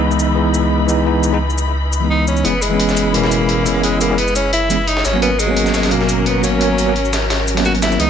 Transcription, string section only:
Already playing: E3 D#4 B5
2.45 G#3 E4 B5
5.05 F#3 C#4 A#4
8.00 C#3 D#4 B4

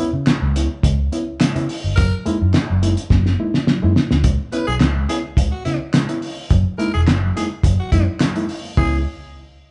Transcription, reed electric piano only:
0.00 C#4 E4
0.14 C#4 E4
0.27 C#4 E4
0.42 C#3 G#3
0.56 B3 C#4 E4
0.84 C#3 G#3
1.12 B3 C#4 E4
1.27 C#4 E4
1.41 C#3 G#3
1.55 B3 C#4 E4
1.69 C#4 E4
1.98 F#3
2.25 G#3 A#3 D#4 E4
2.41 D#4 E4
2.54 D#4 E4
2.70 F#3
2.83 G#3 A#3 D#4 E4
3.12 F#3
3.39 G#3 A#3 D#4 E4
3.54 D#4 E4
3.68 F#3
3.82 G#3 A#3 D#4 E4
3.96 D#4 E4
4.25 C#3 G#3
4.53 B3 C#4 E4
4.68 C#4 E4
4.81 C#4 E4
4.96 C#3 G#3
5.09 B3 C#4 E4
5.37 C#3 G#3
5.65 B3 C#4 E4
5.81 C#4 E4
5.94 C#3 G#3
6.09 B3 C#4 E4
6.23 C#4 E4
6.51 F#3
6.78 G#3 A#3 D#4 E4
6.94 D#4 E4
7.08 D#4 E4
7.23 F#3
7.36 G#3 A#3 D#4 E4
7.64 F#3
7.92 G#3 A#3 D#4 E4
8.08 D#4 E4
8.21 F#3
8.36 G#3 A#3 D#4 E4
8.49 D#4 E4
8.77 B3 C#4 E4

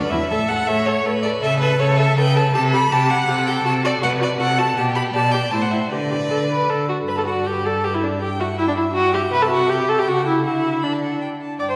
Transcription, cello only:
0.11 E2
0.30 A2
0.67 A2
1.05 A2
1.42 C#3
1.79 C#3
2.16 C#3
2.54 C3
2.91 C3
3.27 C3
3.64 C3
4.02 C3
4.40 C3
4.77 B2
5.14 B2
5.52 A2
5.92 D3
6.30 D3
6.69 D3
7.08 G2
9.33 C3
10.07 C#3
10.45 D3
11.60 G2

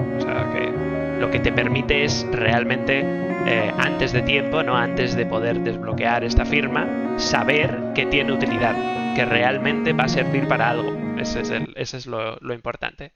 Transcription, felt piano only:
Already playing: D#2 B2 F#4 D#5
0.00 A#2
0.19 F#4
0.38 A#2
0.57 F#4
0.75 D#2
0.94 D#5
1.14 F#4
1.34 A#2
1.53 B2
1.71 A#2
1.91 F#4
2.08 A#2
2.27 F#4
2.47 A#2
2.65 C#5
2.84 F4
3.02 F3
3.22 F#3
3.40 F3
3.59 F4
3.77 F3
3.96 F4
4.15 A#2
4.35 C#5
4.54 F4
4.73 F3
4.93 F#3
5.11 F3
5.33 F4
5.51 F3
5.71 F4
5.92 A#2
6.11 D#5
6.30 F#4
6.50 A#3
6.68 B3
6.88 A#3
7.08 F#4
7.26 A#3
7.46 F#4
7.62 A#2
7.82 D#5
8.00 F#4
8.20 A#3
8.39 B3
8.57 A#3
8.76 F#4
8.96 A#3
9.15 F#4
9.32 G#2
9.52 D#5
9.70 G#4
9.87 D#3
10.07 F3
10.26 D#3
10.46 G#4
10.65 D#3
10.83 G#4
11.02 G#2
11.21 D#5
11.40 G#4
11.59 D#3

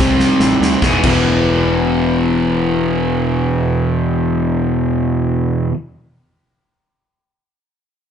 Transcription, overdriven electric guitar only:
Already playing: C3 G3 C4
0.82 E2 B2
0.86 E3
1.03 E2 B2 E3

